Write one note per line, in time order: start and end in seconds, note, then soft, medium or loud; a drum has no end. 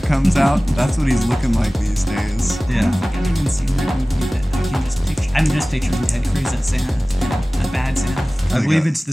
0.03 0.09 F#2 medium
0.03 kick loud
0.03 closed hi-hat medium
0.03 tambourine medium
0.14 0.20 F#2 medium
0.14 closed hi-hat medium
0.14 tambourine soft
0.25 0.42 F#1 loud
0.25 0.34 F#2 medium
0.25 closed hi-hat medium
0.25 open hi-hat loud
0.25 ride medium
0.36 0.48 F#3 loud
0.36 0.39 F#3 medium
0.36 0.48 C#4 medium
0.36 0.48 F#4 loud
0.36 closed hi-hat medium
0.36 mid tom medium
0.36 tambourine medium
0.46 0.59 F#2 medium
0.46 kick loud
0.46 snare loud
0.46 clap loud
0.46 closed hi-hat medium
0.46 tambourine medium
0.57 0.61 F#1 loud
0.57 closed hi-hat medium
0.57 tambourine soft
0.68 0.84 F#1 medium
0.68 0.77 E2 loud
0.68 closed hi-hat medium
0.68 open hi-hat medium
0.68 mid tom medium
0.68 ride medium
0.78 0.91 F#3 medium
0.78 0.82 F#3 medium
0.78 0.91 C#4 medium
0.78 0.91 F#4 medium
0.78 closed hi-hat medium
0.78 tambourine medium
0.89 0.95 F#2 medium
0.89 kick loud
0.89 closed hi-hat medium
0.89 tambourine medium
1.00 1.08 F#1 loud
1.00 1.06 F#2 medium
1.00 snare soft
1.00 closed hi-hat medium
1.00 tambourine soft
1.10 1.27 F#1 medium
1.10 1.19 F#2 medium
1.10 1.23 F#3 loud
1.10 1.23 C#4 medium
1.10 1.23 F#4 loud
1.10 closed hi-hat medium
1.10 open hi-hat loud
1.10 mid tom loud
1.10 ride medium
1.21 1.25 F#3 medium
1.21 closed hi-hat medium
1.21 tambourine medium
1.32 1.44 F#2 medium
1.32 kick loud
1.32 snare loud
1.32 clap loud
1.32 closed hi-hat medium
1.32 tambourine medium
1.43 1.46 F#1 loud
1.43 snare soft
1.43 closed hi-hat medium
1.43 tambourine soft
1.53 1.70 F#1 loud
1.53 1.62 E2 loud
1.53 closed hi-hat medium
1.53 open hi-hat medium
1.53 ride medium
1.64 1.68 F#3 medium
1.64 snare soft
1.64 closed hi-hat medium
1.64 tambourine medium
1.75 1.81 F#2 medium
1.75 kick loud
1.75 closed hi-hat medium
1.75 tambourine medium
1.86 1.91 F#2 medium
1.86 closed hi-hat medium
1.86 tambourine soft
1.96 2.13 F#1 loud
1.96 2.05 F#2 medium
1.96 closed hi-hat medium
1.96 open hi-hat loud
1.96 ride medium
2.07 2.10 F#3 medium
2.07 2.19 F#3 medium
2.07 2.19 C#4 medium
2.07 2.19 F#4 loud
2.07 closed hi-hat medium
2.07 closed hi-hat soft
2.07 mid tom loud
2.07 tambourine medium
2.18 2.30 F#2 medium
2.18 kick loud
2.18 snare loud
2.18 clap loud
2.18 closed hi-hat medium
2.18 tambourine medium
2.28 2.32 F#1 loud
2.28 closed hi-hat medium
2.28 closed hi-hat soft
2.28 tambourine soft
2.39 2.56 F#1 medium
2.39 2.48 E2 loud
2.39 closed hi-hat medium
2.39 open hi-hat loud
2.39 mid tom medium
2.39 ride medium
2.50 2.62 F#3 loud
2.50 2.53 F#3 medium
2.50 2.62 C#4 medium
2.50 2.62 F#4 loud
2.50 closed hi-hat medium
2.50 tambourine medium
2.60 2.66 F#2 medium
2.60 kick loud
2.60 closed hi-hat medium
2.60 tambourine medium
2.71 2.80 F#1 loud
2.71 2.77 F#2 medium
2.71 closed hi-hat medium
2.71 tambourine soft
2.82 2.99 F#2 loud
2.82 2.88 F#2 loud
2.82 2.94 F#3 medium
2.82 2.94 C#4 medium
2.82 2.94 F#4 medium
2.82 closed hi-hat medium
2.82 open hi-hat loud
2.82 mid tom loud
2.82 ride medium
2.93 3.02 F#2 medium
2.93 closed hi-hat medium
2.93 tambourine medium
3.03 3.07 F#3 medium
3.03 kick loud
3.03 snare loud
3.03 clap loud
3.03 closed hi-hat medium
3.03 tambourine medium
3.14 3.34 F#3 medium
3.14 3.26 F#3 medium
3.14 3.34 C#4 medium
3.14 3.34 F#4 loud
3.14 snare soft
3.14 closed hi-hat medium
3.14 tambourine soft
3.25 3.42 F#1 loud
3.25 3.31 F#2 medium
3.25 closed hi-hat medium
3.25 open hi-hat loud
3.25 ride medium
3.36 3.41 F#2 medium
3.36 snare soft
3.36 closed hi-hat medium
3.36 tambourine medium
3.46 3.52 F#2 medium
3.46 kick loud
3.46 closed hi-hat medium
3.46 tambourine medium
3.57 3.63 F#2 medium
3.57 closed hi-hat medium
3.57 tambourine soft
3.68 3.84 F#1 loud
3.68 3.77 F#2 medium
3.68 closed hi-hat medium
3.68 open hi-hat loud
3.68 ride medium
3.78 3.91 F#3 loud
3.78 3.82 F#3 medium
3.78 3.91 C#4 medium
3.78 3.91 F#4 loud
3.78 closed hi-hat medium
3.78 mid tom medium
3.78 tambourine medium
3.89 4.01 F#2 medium
3.89 kick loud
3.89 snare loud
3.89 clap loud
3.89 closed hi-hat medium
3.89 tambourine medium
4.00 4.03 F#1 loud
4.00 closed hi-hat medium
4.00 tambourine soft
4.10 4.27 F#1 medium
4.10 4.19 E2 loud
4.10 closed hi-hat medium
4.10 open hi-hat loud
4.10 mid tom loud
4.10 ride medium
4.21 4.34 F#3 medium
4.21 4.25 F#3 medium
4.21 4.34 C#4 medium
4.21 4.34 F#4 medium
4.21 closed hi-hat medium
4.21 tambourine medium
4.32 4.38 F#2 medium
4.32 kick loud
4.32 closed hi-hat medium
4.32 tambourine medium
4.43 4.51 F#1 loud
4.43 4.49 F#2 medium
4.43 snare medium
4.43 closed hi-hat medium
4.43 tambourine soft
4.53 4.70 F#1 medium
4.53 4.62 F#2 medium
4.53 4.66 F#3 loud
4.53 4.66 C#4 medium
4.53 4.66 F#4 loud
4.53 closed hi-hat medium
4.53 open hi-hat loud
4.53 mid tom loud
4.53 ride medium
4.64 4.68 F#3 medium
4.64 closed hi-hat medium
4.64 tambourine medium
4.75 4.87 F#2 medium
4.75 kick loud
4.75 snare loud
4.75 clap loud
4.75 closed hi-hat medium
4.75 tambourine medium
4.85 4.89 F#1 loud
4.85 snare soft
4.85 closed hi-hat medium
4.85 tambourine soft
4.96 5.13 F#1 loud
4.96 5.05 E2 loud
4.96 closed hi-hat medium
4.96 open hi-hat medium
4.96 ride medium
5.07 5.10 F#3 medium
5.07 snare soft
5.07 closed hi-hat medium
5.07 tambourine medium
5.18 5.24 F#2 medium
5.18 kick loud
5.18 closed hi-hat medium
5.18 tambourine medium
5.28 5.34 F#2 medium
5.28 closed hi-hat medium
5.28 tambourine soft
5.39 5.56 F#1 loud
5.39 5.48 F#2 medium
5.39 closed hi-hat medium
5.39 open hi-hat loud
5.39 ride medium
5.50 5.62 F#3 medium
5.50 5.53 F#3 medium
5.50 5.62 C#4 medium
5.50 5.62 F#4 loud
5.50 closed hi-hat medium
5.50 closed hi-hat soft
5.50 mid tom medium
5.50 tambourine medium
5.60 5.73 F#2 medium
5.60 kick loud
5.60 snare loud
5.60 clap loud
5.60 closed hi-hat medium
5.60 tambourine medium
5.71 5.75 F#1 loud
5.71 closed hi-hat medium
5.71 closed hi-hat soft
5.71 tambourine soft
5.82 5.99 F#1 medium
5.82 5.91 E2 loud
5.82 closed hi-hat medium
5.82 open hi-hat medium
5.82 mid tom loud
5.82 ride medium
5.93 5.96 F#3 medium
5.93 6.05 F#3 loud
5.93 6.05 C#4 medium
5.93 6.05 F#4 loud
5.93 closed hi-hat medium
5.93 tambourine medium
6.03 6.09 F#2 medium
6.03 kick loud
6.03 closed hi-hat medium
6.03 tambourine medium
6.14 6.22 F#1 loud
6.14 6.20 F#2 medium
6.14 closed hi-hat medium
6.14 tambourine soft
6.25 6.42 F#1 medium
6.25 6.34 F#2 medium
6.25 closed hi-hat medium
6.25 open hi-hat loud
6.25 mid tom loud
6.25 ride medium
6.35 6.39 F#3 medium
6.35 closed hi-hat medium
6.35 tambourine medium
6.46 6.58 F#2 medium
6.46 kick loud
6.46 snare loud
6.46 clap loud
6.46 closed hi-hat medium
6.46 tambourine medium
6.57 6.60 F#1 loud
6.57 snare soft
6.57 closed hi-hat medium
6.57 tambourine soft
6.68 6.84 F#1 loud
6.68 6.76 E2 loud
6.68 closed hi-hat medium
6.68 open hi-hat medium
6.68 ride medium
6.78 6.82 F#3 medium
6.78 snare soft
6.78 closed hi-hat medium
6.78 tambourine medium
6.89 6.95 F#2 medium
6.89 kick loud
6.89 closed hi-hat medium
6.89 tambourine medium
7.00 7.06 F#2 medium
7.00 closed hi-hat medium
7.00 tambourine soft
7.10 7.27 F#1 loud
7.10 7.19 F#2 medium
7.10 closed hi-hat medium
7.10 open hi-hat loud
7.10 ride medium
7.21 7.25 F#3 medium
7.21 7.34 F#3 loud
7.21 7.34 C#4 medium
7.21 7.34 F#4 loud
7.21 closed hi-hat medium
7.21 mid tom medium
7.21 tambourine medium
7.32 7.44 F#2 medium
7.32 kick loud
7.32 snare loud
7.32 clap loud
7.32 closed hi-hat medium
7.32 tambourine medium
7.43 7.46 F#1 loud
7.43 closed hi-hat medium
7.43 tambourine soft
7.53 7.70 F#1 medium
7.53 7.62 E2 loud
7.53 snare loud
7.53 closed hi-hat medium
7.53 open hi-hat medium
7.53 mid tom medium
7.53 ride medium
7.64 7.76 F#3 medium
7.64 7.68 F#3 medium
7.64 7.76 C#4 medium
7.64 7.76 F#4 medium
7.64 closed hi-hat medium
7.64 tambourine medium
7.75 7.81 F#2 medium
7.75 kick loud
7.75 closed hi-hat medium
7.75 tambourine medium
7.86 7.94 F#1 loud
7.86 7.91 F#2 medium
7.86 snare medium
7.86 closed hi-hat medium
7.86 tambourine soft
7.96 8.13 F#1 medium
7.96 8.05 F#2 medium
7.96 8.09 F#3 loud
7.96 8.09 C#4 medium
7.96 8.09 F#4 loud
7.96 closed hi-hat medium
7.96 open hi-hat loud
7.96 mid tom medium
7.96 ride medium
8.07 8.11 F#3 medium
8.07 closed hi-hat medium
8.07 tambourine medium
8.18 8.30 F#2 medium
8.18 kick loud
8.18 snare loud
8.18 clap loud
8.18 closed hi-hat medium
8.18 tambourine medium
8.28 8.32 F#1 loud
8.28 snare soft
8.28 closed hi-hat medium
8.28 tambourine soft
8.39 8.56 F#1 loud
8.39 8.48 E2 loud
8.39 snare loud
8.39 closed hi-hat medium
8.39 open hi-hat medium
8.39 ride medium
8.50 8.53 F#3 medium
8.50 snare soft
8.50 closed hi-hat medium
8.50 tambourine medium